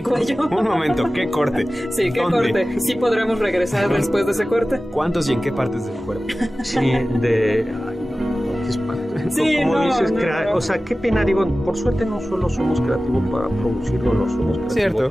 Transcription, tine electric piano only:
Already playing: G#3 C#4 E4 F#4 A#4
0.86 B3 C#4 D#4 F#4 A#4
2.33 G#3 B3 D#4 F#4 A#4
3.79 G#3 D#4 E4 F#4 B4
5.26 G#3 C#4 E4 F#4 A#4
6.72 B3 C#4 D#4 F#4 A#4
8.18 G#3 B3 D#4 F#4 A#4
9.64 G#3 D#4 E4 F#4 B4
11.10 G#3 C#4 E4 F#4 A#4
12.57 B3 C#4 D#4 F#4 A#4
14.03 G#3 B3 D#4 F#4 A#4

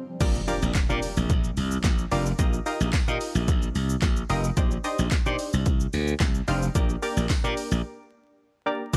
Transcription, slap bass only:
0.21 A#1
0.62 A#1
0.75 muted slap bass stroke
0.90 A#2
1.17 A#1
1.30 A#1
1.57 C2
1.84 A#1
2.12 F1
2.39 A#1
2.81 A#1
3.08 A#2
3.35 A#1
3.48 A#1
3.75 C2
4.02 A#1
4.30 F1
4.57 A#1
4.99 A#1
5.26 A#2
5.53 C2
5.66 C2
5.93 D2
6.20 C2
6.48 F1
6.75 A#1
7.17 A#1
7.44 A#2
7.71 A#1
8.93 A#1

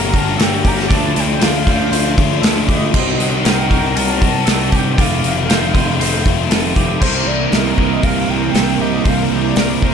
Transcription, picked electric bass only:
Already playing: G1
0.14 G1
0.39 G1
0.65 G1
0.91 D2
1.16 D2
1.41 D2
1.67 D2
1.92 D2
2.18 D2
2.42 D2
2.69 D2
2.94 C2
3.19 C2
3.45 C2
3.71 C2
3.97 C2
4.22 C2
4.47 C2
4.72 C2
4.99 F1
5.23 F1
5.49 F1
5.75 F1
6.02 F1
6.26 F1
6.51 F1
6.76 F1
7.02 C2
7.26 C2
7.53 C2
7.78 C2
8.03 C2
8.29 C2
8.54 C2
8.80 C2
9.05 C2
9.31 C2
9.57 C2
9.83 C2

